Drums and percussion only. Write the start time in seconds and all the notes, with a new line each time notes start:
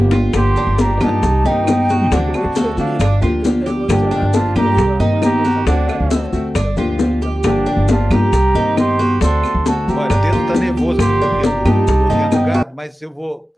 0.11 low bongo, high conga, maracas
0.33 high bongo, claves, maracas
0.56 high bongo, high conga, maracas
0.78 high bongo, high conga, maracas
1.01 high conga, low conga, claves, maracas
1.23 high bongo, high conga, maracas
1.45 high bongo, high conga, maracas
1.67 high bongo, low bongo, high conga, claves, maracas
1.89 high bongo, high conga, maracas
2.12 high bongo, high conga, maracas
2.34 high bongo, high conga, claves, maracas
2.56 high bongo, high conga, maracas
2.77 maracas
3.00 high bongo, high conga, claves, maracas
3.22 high bongo, high conga, maracas
3.45 high bongo, low bongo, high conga, maracas
3.67 high bongo, high conga, maracas
3.89 high bongo, high conga, claves, maracas
4.11 high bongo, high conga, maracas
4.33 high bongo, high conga, maracas
4.56 high conga, low conga, claves, maracas
4.78 high bongo, high conga, maracas
5.00 high bongo, high conga, maracas
5.22 high bongo, low bongo, high conga, claves, maracas
5.45 high bongo, high conga, maracas
5.67 high bongo, high conga, maracas
5.89 high bongo, high conga, claves, maracas
6.11 high bongo, high conga, maracas
6.33 maracas
6.55 high bongo, high conga, claves, maracas
6.77 high bongo, high conga, maracas
6.99 high bongo, low bongo, high conga, maracas
7.22 high bongo, maracas
7.43 high bongo, high conga, claves, maracas
7.66 high bongo, high conga, maracas
7.88 high bongo, high conga, maracas
8.11 high conga, low conga, claves, maracas
8.33 high bongo, high conga, maracas
8.55 high bongo, high conga, maracas
8.77 high bongo, low bongo, high conga, claves, maracas
9.00 high bongo, high conga, maracas
9.21 high bongo, high conga, maracas
9.43 high bongo, high conga, claves, maracas
9.66 high bongo, high conga, maracas
9.89 maracas
10.10 high bongo, high conga, claves, maracas
10.33 high bongo, high conga, maracas
10.55 high bongo, low bongo, high conga, maracas
10.77 high bongo, high conga, maracas
10.99 high bongo, claves, maracas
11.21 high bongo, high conga, maracas
11.43 high bongo, high conga, maracas
11.66 high conga, low conga, claves, maracas
11.87 high bongo, high conga, maracas
12.10 high bongo, high conga, maracas
12.32 high bongo, low bongo, high conga, claves, maracas
12.54 high bongo, high conga, maracas